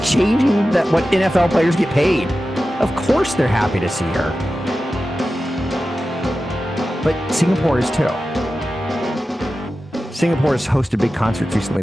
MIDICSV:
0, 0, Header, 1, 3, 480
1, 0, Start_track
1, 0, Tempo, 527704
1, 880, Time_signature, 4, 2, 24, 8
1, 10704, End_track
2, 0, Start_track
2, 0, Title_t, "Overdriven electric guitar"
2, 0, Program_c, 0, 29
2, 0, Note_on_c, 0, 51, 76
2, 0, Note_on_c, 0, 58, 93
2, 0, Note_on_c, 0, 63, 79
2, 0, Note_on_c, 0, 67, 94
2, 139, Note_off_c, 0, 51, 0
2, 148, Note_off_c, 0, 58, 0
2, 152, Note_off_c, 0, 67, 0
2, 155, Note_off_c, 0, 63, 0
2, 156, Note_on_c, 0, 67, 81
2, 168, Note_on_c, 0, 63, 85
2, 186, Note_on_c, 0, 58, 70
2, 197, Note_on_c, 0, 51, 70
2, 630, Note_off_c, 0, 63, 0
2, 639, Note_off_c, 0, 58, 0
2, 644, Note_off_c, 0, 51, 0
2, 871, Note_on_c, 0, 48, 92
2, 883, Note_on_c, 0, 52, 89
2, 897, Note_on_c, 0, 55, 99
2, 908, Note_on_c, 0, 60, 119
2, 912, Note_off_c, 0, 67, 0
2, 916, Note_on_c, 0, 67, 107
2, 1587, Note_off_c, 0, 67, 0
2, 1591, Note_on_c, 0, 67, 78
2, 1601, Note_off_c, 0, 60, 0
2, 1605, Note_on_c, 0, 60, 89
2, 1615, Note_off_c, 0, 55, 0
2, 1619, Note_on_c, 0, 55, 84
2, 1626, Note_off_c, 0, 52, 0
2, 1630, Note_on_c, 0, 52, 72
2, 1631, Note_off_c, 0, 48, 0
2, 1635, Note_on_c, 0, 48, 80
2, 2298, Note_off_c, 0, 67, 0
2, 2311, Note_off_c, 0, 48, 0
2, 2312, Note_off_c, 0, 55, 0
2, 2318, Note_off_c, 0, 52, 0
2, 2322, Note_on_c, 0, 48, 90
2, 2333, Note_on_c, 0, 52, 78
2, 2344, Note_on_c, 0, 55, 93
2, 2350, Note_off_c, 0, 60, 0
2, 2354, Note_on_c, 0, 60, 93
2, 2368, Note_on_c, 0, 67, 104
2, 2784, Note_off_c, 0, 48, 0
2, 2789, Note_off_c, 0, 52, 0
2, 2795, Note_off_c, 0, 55, 0
2, 2802, Note_on_c, 0, 48, 91
2, 2807, Note_off_c, 0, 67, 0
2, 2817, Note_on_c, 0, 52, 98
2, 2827, Note_on_c, 0, 55, 102
2, 2830, Note_off_c, 0, 60, 0
2, 2834, Note_on_c, 0, 60, 93
2, 2845, Note_on_c, 0, 67, 115
2, 3503, Note_off_c, 0, 48, 0
2, 3504, Note_off_c, 0, 67, 0
2, 3510, Note_off_c, 0, 52, 0
2, 3515, Note_off_c, 0, 55, 0
2, 3515, Note_on_c, 0, 67, 91
2, 3524, Note_off_c, 0, 60, 0
2, 3528, Note_on_c, 0, 60, 78
2, 3539, Note_on_c, 0, 55, 74
2, 3554, Note_on_c, 0, 52, 82
2, 3561, Note_on_c, 0, 48, 80
2, 4213, Note_off_c, 0, 48, 0
2, 4219, Note_off_c, 0, 67, 0
2, 4224, Note_off_c, 0, 52, 0
2, 4224, Note_on_c, 0, 48, 82
2, 4225, Note_off_c, 0, 60, 0
2, 4231, Note_off_c, 0, 55, 0
2, 4235, Note_on_c, 0, 52, 90
2, 4248, Note_on_c, 0, 55, 91
2, 4259, Note_on_c, 0, 60, 94
2, 4269, Note_on_c, 0, 67, 99
2, 4453, Note_on_c, 0, 41, 97
2, 4454, Note_off_c, 0, 48, 0
2, 4459, Note_off_c, 0, 52, 0
2, 4466, Note_off_c, 0, 55, 0
2, 4466, Note_on_c, 0, 48, 113
2, 4471, Note_off_c, 0, 60, 0
2, 4475, Note_on_c, 0, 53, 99
2, 4476, Note_off_c, 0, 67, 0
2, 4483, Note_on_c, 0, 57, 102
2, 4492, Note_on_c, 0, 60, 101
2, 4500, Note_on_c, 0, 65, 114
2, 5168, Note_off_c, 0, 41, 0
2, 5174, Note_off_c, 0, 48, 0
2, 5178, Note_off_c, 0, 53, 0
2, 5182, Note_off_c, 0, 57, 0
2, 5182, Note_on_c, 0, 41, 83
2, 5187, Note_off_c, 0, 60, 0
2, 5191, Note_off_c, 0, 65, 0
2, 5191, Note_on_c, 0, 48, 87
2, 5206, Note_on_c, 0, 53, 82
2, 5216, Note_on_c, 0, 57, 94
2, 5222, Note_on_c, 0, 60, 81
2, 5228, Note_on_c, 0, 65, 83
2, 5889, Note_off_c, 0, 65, 0
2, 5892, Note_off_c, 0, 41, 0
2, 5896, Note_off_c, 0, 48, 0
2, 5900, Note_on_c, 0, 65, 90
2, 5902, Note_off_c, 0, 60, 0
2, 5903, Note_off_c, 0, 53, 0
2, 5909, Note_off_c, 0, 57, 0
2, 5913, Note_on_c, 0, 60, 77
2, 5922, Note_on_c, 0, 57, 79
2, 5930, Note_on_c, 0, 53, 82
2, 5939, Note_on_c, 0, 48, 73
2, 5944, Note_on_c, 0, 41, 69
2, 6371, Note_off_c, 0, 65, 0
2, 6376, Note_off_c, 0, 53, 0
2, 6378, Note_off_c, 0, 60, 0
2, 6379, Note_on_c, 0, 51, 86
2, 6382, Note_off_c, 0, 57, 0
2, 6390, Note_off_c, 0, 48, 0
2, 6393, Note_off_c, 0, 41, 0
2, 6400, Note_on_c, 0, 58, 103
2, 6412, Note_on_c, 0, 63, 103
2, 6427, Note_on_c, 0, 67, 101
2, 7082, Note_off_c, 0, 51, 0
2, 7093, Note_on_c, 0, 51, 79
2, 7101, Note_off_c, 0, 58, 0
2, 7107, Note_off_c, 0, 63, 0
2, 7111, Note_on_c, 0, 58, 86
2, 7115, Note_off_c, 0, 67, 0
2, 7130, Note_on_c, 0, 63, 85
2, 7141, Note_on_c, 0, 67, 95
2, 7802, Note_off_c, 0, 67, 0
2, 7808, Note_off_c, 0, 51, 0
2, 7813, Note_on_c, 0, 67, 92
2, 7817, Note_off_c, 0, 58, 0
2, 7821, Note_off_c, 0, 63, 0
2, 7832, Note_on_c, 0, 63, 82
2, 7851, Note_on_c, 0, 58, 75
2, 7862, Note_on_c, 0, 51, 80
2, 8289, Note_off_c, 0, 67, 0
2, 8299, Note_off_c, 0, 63, 0
2, 8308, Note_off_c, 0, 58, 0
2, 8314, Note_off_c, 0, 51, 0
2, 8548, Note_on_c, 0, 43, 84
2, 8556, Note_on_c, 0, 50, 106
2, 8566, Note_on_c, 0, 55, 97
2, 8784, Note_off_c, 0, 43, 0
2, 8788, Note_off_c, 0, 50, 0
2, 8793, Note_off_c, 0, 55, 0
2, 8800, Note_on_c, 0, 43, 59
2, 8801, Note_on_c, 0, 50, 75
2, 8989, Note_off_c, 0, 43, 0
2, 8990, Note_off_c, 0, 50, 0
2, 9032, Note_on_c, 0, 43, 64
2, 9037, Note_on_c, 0, 50, 73
2, 9226, Note_off_c, 0, 43, 0
2, 9229, Note_off_c, 0, 50, 0
2, 9269, Note_on_c, 0, 48, 90
2, 9279, Note_on_c, 0, 55, 84
2, 9289, Note_on_c, 0, 60, 88
2, 9506, Note_off_c, 0, 48, 0
2, 9511, Note_off_c, 0, 55, 0
2, 9516, Note_off_c, 0, 60, 0
2, 9516, Note_on_c, 0, 43, 58
2, 9517, Note_on_c, 0, 50, 78
2, 9709, Note_off_c, 0, 43, 0
2, 9709, Note_off_c, 0, 50, 0
2, 9997, Note_on_c, 0, 43, 62
2, 10003, Note_on_c, 0, 50, 72
2, 10190, Note_off_c, 0, 43, 0
2, 10194, Note_off_c, 0, 50, 0
2, 10227, Note_on_c, 0, 41, 93
2, 10235, Note_on_c, 0, 48, 96
2, 10247, Note_on_c, 0, 53, 90
2, 10467, Note_off_c, 0, 41, 0
2, 10471, Note_off_c, 0, 48, 0
2, 10472, Note_on_c, 0, 43, 85
2, 10477, Note_off_c, 0, 53, 0
2, 10485, Note_on_c, 0, 50, 108
2, 10495, Note_on_c, 0, 55, 93
2, 10704, Note_off_c, 0, 43, 0
2, 10704, Note_off_c, 0, 50, 0
2, 10704, Note_off_c, 0, 55, 0
2, 10704, End_track
3, 0, Start_track
3, 0, Title_t, "Drums"
3, 161, Note_on_c, 9, 36, 79
3, 162, Note_on_c, 9, 51, 81
3, 252, Note_off_c, 9, 36, 0
3, 253, Note_off_c, 9, 51, 0
3, 413, Note_on_c, 9, 38, 73
3, 504, Note_off_c, 9, 38, 0
3, 646, Note_on_c, 9, 38, 85
3, 737, Note_off_c, 9, 38, 0
3, 763, Note_on_c, 9, 38, 91
3, 854, Note_off_c, 9, 38, 0
3, 882, Note_on_c, 9, 36, 123
3, 883, Note_on_c, 9, 49, 101
3, 891, Note_on_c, 9, 38, 120
3, 973, Note_off_c, 9, 36, 0
3, 974, Note_off_c, 9, 49, 0
3, 982, Note_off_c, 9, 38, 0
3, 1123, Note_on_c, 9, 51, 77
3, 1214, Note_off_c, 9, 51, 0
3, 1246, Note_on_c, 9, 36, 83
3, 1336, Note_off_c, 9, 36, 0
3, 1367, Note_on_c, 9, 51, 111
3, 1375, Note_on_c, 9, 38, 104
3, 1458, Note_off_c, 9, 51, 0
3, 1466, Note_off_c, 9, 38, 0
3, 1611, Note_on_c, 9, 51, 89
3, 1702, Note_off_c, 9, 51, 0
3, 1847, Note_on_c, 9, 36, 107
3, 1853, Note_on_c, 9, 51, 105
3, 1861, Note_on_c, 9, 38, 112
3, 1938, Note_off_c, 9, 36, 0
3, 1944, Note_off_c, 9, 51, 0
3, 1952, Note_off_c, 9, 38, 0
3, 2084, Note_on_c, 9, 51, 80
3, 2085, Note_on_c, 9, 36, 84
3, 2175, Note_off_c, 9, 51, 0
3, 2176, Note_off_c, 9, 36, 0
3, 2327, Note_on_c, 9, 51, 119
3, 2335, Note_on_c, 9, 38, 127
3, 2418, Note_off_c, 9, 51, 0
3, 2426, Note_off_c, 9, 38, 0
3, 2568, Note_on_c, 9, 36, 88
3, 2571, Note_on_c, 9, 51, 75
3, 2659, Note_off_c, 9, 36, 0
3, 2662, Note_off_c, 9, 51, 0
3, 2807, Note_on_c, 9, 36, 127
3, 2808, Note_on_c, 9, 51, 119
3, 2816, Note_on_c, 9, 38, 120
3, 2898, Note_off_c, 9, 36, 0
3, 2899, Note_off_c, 9, 51, 0
3, 2907, Note_off_c, 9, 38, 0
3, 3042, Note_on_c, 9, 51, 83
3, 3133, Note_off_c, 9, 51, 0
3, 3165, Note_on_c, 9, 36, 79
3, 3256, Note_off_c, 9, 36, 0
3, 3278, Note_on_c, 9, 51, 98
3, 3287, Note_on_c, 9, 38, 119
3, 3369, Note_off_c, 9, 51, 0
3, 3378, Note_off_c, 9, 38, 0
3, 3523, Note_on_c, 9, 51, 85
3, 3614, Note_off_c, 9, 51, 0
3, 3765, Note_on_c, 9, 36, 102
3, 3765, Note_on_c, 9, 51, 102
3, 3773, Note_on_c, 9, 38, 105
3, 3856, Note_off_c, 9, 36, 0
3, 3856, Note_off_c, 9, 51, 0
3, 3864, Note_off_c, 9, 38, 0
3, 4002, Note_on_c, 9, 51, 85
3, 4003, Note_on_c, 9, 36, 76
3, 4093, Note_off_c, 9, 51, 0
3, 4094, Note_off_c, 9, 36, 0
3, 4244, Note_on_c, 9, 51, 118
3, 4252, Note_on_c, 9, 38, 121
3, 4335, Note_off_c, 9, 51, 0
3, 4343, Note_off_c, 9, 38, 0
3, 4481, Note_on_c, 9, 36, 105
3, 4483, Note_on_c, 9, 51, 81
3, 4572, Note_off_c, 9, 36, 0
3, 4573, Note_off_c, 9, 51, 0
3, 4718, Note_on_c, 9, 49, 119
3, 4727, Note_on_c, 9, 38, 127
3, 4809, Note_off_c, 9, 49, 0
3, 4818, Note_off_c, 9, 38, 0
3, 4958, Note_on_c, 9, 51, 80
3, 5049, Note_off_c, 9, 51, 0
3, 5076, Note_on_c, 9, 36, 84
3, 5167, Note_off_c, 9, 36, 0
3, 5192, Note_on_c, 9, 51, 120
3, 5200, Note_on_c, 9, 38, 106
3, 5283, Note_off_c, 9, 51, 0
3, 5291, Note_off_c, 9, 38, 0
3, 5439, Note_on_c, 9, 51, 89
3, 5530, Note_off_c, 9, 51, 0
3, 5674, Note_on_c, 9, 36, 109
3, 5678, Note_on_c, 9, 51, 108
3, 5686, Note_on_c, 9, 38, 112
3, 5765, Note_off_c, 9, 36, 0
3, 5769, Note_off_c, 9, 51, 0
3, 5777, Note_off_c, 9, 38, 0
3, 5914, Note_on_c, 9, 36, 75
3, 5915, Note_on_c, 9, 51, 80
3, 6005, Note_off_c, 9, 36, 0
3, 6006, Note_off_c, 9, 51, 0
3, 6155, Note_on_c, 9, 51, 121
3, 6163, Note_on_c, 9, 38, 117
3, 6246, Note_off_c, 9, 51, 0
3, 6254, Note_off_c, 9, 38, 0
3, 6395, Note_on_c, 9, 36, 98
3, 6398, Note_on_c, 9, 51, 70
3, 6486, Note_off_c, 9, 36, 0
3, 6489, Note_off_c, 9, 51, 0
3, 6630, Note_on_c, 9, 51, 113
3, 6638, Note_on_c, 9, 38, 119
3, 6721, Note_off_c, 9, 51, 0
3, 6729, Note_off_c, 9, 38, 0
3, 6871, Note_on_c, 9, 51, 80
3, 6962, Note_off_c, 9, 51, 0
3, 6992, Note_on_c, 9, 36, 73
3, 7083, Note_off_c, 9, 36, 0
3, 7105, Note_on_c, 9, 51, 100
3, 7113, Note_on_c, 9, 38, 122
3, 7196, Note_off_c, 9, 51, 0
3, 7204, Note_off_c, 9, 38, 0
3, 7354, Note_on_c, 9, 51, 81
3, 7445, Note_off_c, 9, 51, 0
3, 7596, Note_on_c, 9, 36, 114
3, 7596, Note_on_c, 9, 51, 96
3, 7604, Note_on_c, 9, 38, 123
3, 7687, Note_off_c, 9, 36, 0
3, 7687, Note_off_c, 9, 51, 0
3, 7695, Note_off_c, 9, 38, 0
3, 7836, Note_on_c, 9, 36, 82
3, 7842, Note_on_c, 9, 51, 78
3, 7927, Note_off_c, 9, 36, 0
3, 7933, Note_off_c, 9, 51, 0
3, 8085, Note_on_c, 9, 38, 77
3, 8176, Note_off_c, 9, 38, 0
3, 8203, Note_on_c, 9, 38, 67
3, 8294, Note_off_c, 9, 38, 0
3, 8328, Note_on_c, 9, 38, 91
3, 8419, Note_off_c, 9, 38, 0
3, 8446, Note_on_c, 9, 38, 99
3, 8537, Note_off_c, 9, 38, 0
3, 8557, Note_on_c, 9, 36, 110
3, 8557, Note_on_c, 9, 46, 58
3, 8565, Note_on_c, 9, 38, 124
3, 8648, Note_off_c, 9, 36, 0
3, 8648, Note_off_c, 9, 46, 0
3, 8656, Note_off_c, 9, 38, 0
3, 9036, Note_on_c, 9, 46, 65
3, 9044, Note_on_c, 9, 38, 117
3, 9127, Note_off_c, 9, 46, 0
3, 9135, Note_off_c, 9, 38, 0
3, 9396, Note_on_c, 9, 36, 81
3, 9487, Note_off_c, 9, 36, 0
3, 9514, Note_on_c, 9, 46, 64
3, 9516, Note_on_c, 9, 36, 83
3, 9522, Note_on_c, 9, 38, 100
3, 9605, Note_off_c, 9, 46, 0
3, 9607, Note_off_c, 9, 36, 0
3, 9613, Note_off_c, 9, 38, 0
3, 9754, Note_on_c, 9, 36, 77
3, 9845, Note_off_c, 9, 36, 0
3, 9994, Note_on_c, 9, 46, 59
3, 10003, Note_on_c, 9, 38, 122
3, 10085, Note_off_c, 9, 46, 0
3, 10094, Note_off_c, 9, 38, 0
3, 10236, Note_on_c, 9, 36, 75
3, 10327, Note_off_c, 9, 36, 0
3, 10469, Note_on_c, 9, 46, 64
3, 10475, Note_on_c, 9, 36, 116
3, 10477, Note_on_c, 9, 38, 116
3, 10560, Note_off_c, 9, 46, 0
3, 10566, Note_off_c, 9, 36, 0
3, 10568, Note_off_c, 9, 38, 0
3, 10704, End_track
0, 0, End_of_file